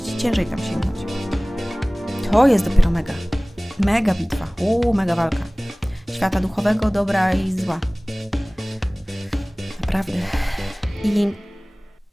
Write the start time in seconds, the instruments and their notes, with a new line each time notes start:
Already playing: analog synth pad G3 A3 C4 E4 A4
0.07 fingered electric bass A2, open hi-hat, shaker
0.20 closed hi-hat, shaker
0.33 fingered electric bass A1, kick, snare, closed hi-hat, shaker
0.46 closed hi-hat, shaker
0.57 fingered electric bass A2, analog synth pad G3 A3 C4 E4 A4, cross-stick, open hi-hat, shaker
0.70 closed hi-hat, shaker
0.82 fingered electric bass G1, analog synth pad G3 A#3 D4 F4 A#4, kick, closed hi-hat, shaker
0.95 closed hi-hat, shaker
1.08 fingered electric bass G2, open hi-hat, shaker
1.19 analog synth pad G3 A#3 D4 F4 A#4, closed hi-hat, shaker
1.32 fingered electric bass G1, kick, snare, closed hi-hat, shaker
1.45 closed hi-hat, shaker
1.58 fingered electric bass G2, open hi-hat, shaker
1.71 cross-stick, closed hi-hat, shaker
1.82 fingered electric bass G1, kick, closed hi-hat, shaker
1.95 closed hi-hat, shaker
2.07 fingered electric bass G2, analog synth pad G3 A#3 D4 F4 A#4, open hi-hat, shaker
2.20 closed hi-hat, shaker
2.33 fingered electric bass G1, kick, snare, closed hi-hat, shaker
2.46 closed hi-hat, shaker
2.58 fingered electric bass G2, analog synth pad G3 A#3 D4 F4 A#4, open hi-hat, shaker
2.70 cross-stick, closed hi-hat, shaker
2.83 fingered electric bass F1, kick, closed hi-hat, shaker
2.95 closed hi-hat, shaker
3.07 fingered electric bass F2, open hi-hat, shaker
3.20 closed hi-hat, shaker
3.32 fingered electric bass F1, kick, snare, closed hi-hat, shaker
3.45 closed hi-hat, shaker
3.57 fingered electric bass F2, open hi-hat, shaker
3.70 cross-stick, closed hi-hat, shaker
3.83 fingered electric bass F1, kick, closed hi-hat, shaker
3.95 closed hi-hat, shaker
4.07 fingered electric bass F2, open hi-hat, shaker
4.20 closed hi-hat, shaker
4.32 fingered electric bass F1, kick, snare, closed hi-hat, shaker
4.45 closed hi-hat, shaker
4.57 fingered electric bass F2, cross-stick, open hi-hat, shaker
4.70 closed hi-hat, shaker
4.82 fingered electric bass A#1, kick, closed hi-hat, shaker
4.94 closed hi-hat, shaker
5.07 fingered electric bass A#2, open hi-hat, shaker
5.20 closed hi-hat, shaker
5.32 fingered electric bass A#1, kick, snare, closed hi-hat, shaker
5.45 closed hi-hat, shaker
5.58 fingered electric bass A#2, open hi-hat, shaker
5.70 cross-stick, closed hi-hat, shaker
5.82 fingered electric bass A#1, kick, closed hi-hat, shaker
5.95 closed hi-hat, shaker
6.07 fingered electric bass A#2, open hi-hat, shaker
6.21 closed hi-hat, shaker
6.32 fingered electric bass A#1, kick, snare, closed hi-hat, shaker
6.45 closed hi-hat, shaker
6.58 fingered electric bass A#2, open hi-hat, shaker
6.70 cross-stick, closed hi-hat, shaker
6.82 fingered electric bass A1, kick, closed hi-hat, shaker
6.96 closed hi-hat, shaker
7.08 fingered electric bass A2, open hi-hat, shaker
7.21 closed hi-hat, shaker
7.32 fingered electric bass A1, kick, snare, closed hi-hat, shaker
7.46 closed hi-hat, shaker
7.58 fingered electric bass A2, open hi-hat, shaker
7.70 cross-stick, closed hi-hat, shaker
7.83 fingered electric bass A1, kick, closed hi-hat, shaker
7.95 closed hi-hat, shaker
8.08 fingered electric bass A2, open hi-hat, shaker
8.20 closed hi-hat, shaker
8.33 fingered electric bass A1, kick, snare, closed hi-hat, shaker
8.45 closed hi-hat, shaker
8.58 fingered electric bass A2, cross-stick, open hi-hat, shaker
8.71 closed hi-hat, shaker
8.82 fingered electric bass G1, kick, closed hi-hat, shaker
8.96 closed hi-hat, shaker
9.08 fingered electric bass G2, open hi-hat, shaker
9.21 closed hi-hat, shaker
9.33 fingered electric bass G1, kick, snare, closed hi-hat, shaker
9.45 closed hi-hat, shaker
9.58 fingered electric bass G2, open hi-hat, shaker
9.70 cross-stick, closed hi-hat, shaker
9.83 fingered electric bass G1, kick, closed hi-hat, shaker
9.95 closed hi-hat, shaker
10.07 fingered electric bass G2, open hi-hat, shaker
10.21 closed hi-hat, shaker
10.33 fingered electric bass G1, kick, snare, closed hi-hat, shaker
10.46 closed hi-hat, shaker
10.58 fingered electric bass G2, open hi-hat, shaker
10.70 cross-stick, closed hi-hat, shaker
10.82 fingered electric bass F1, analog synth pad F3 A3 C4 E4 A4, kick, crash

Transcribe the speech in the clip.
Ci ciężej tam sięgnąć. To jest dopiero mega. Mega bitwa. Uuu, mega walka. Świata duchowego, dobra i zła. Naprawdę. I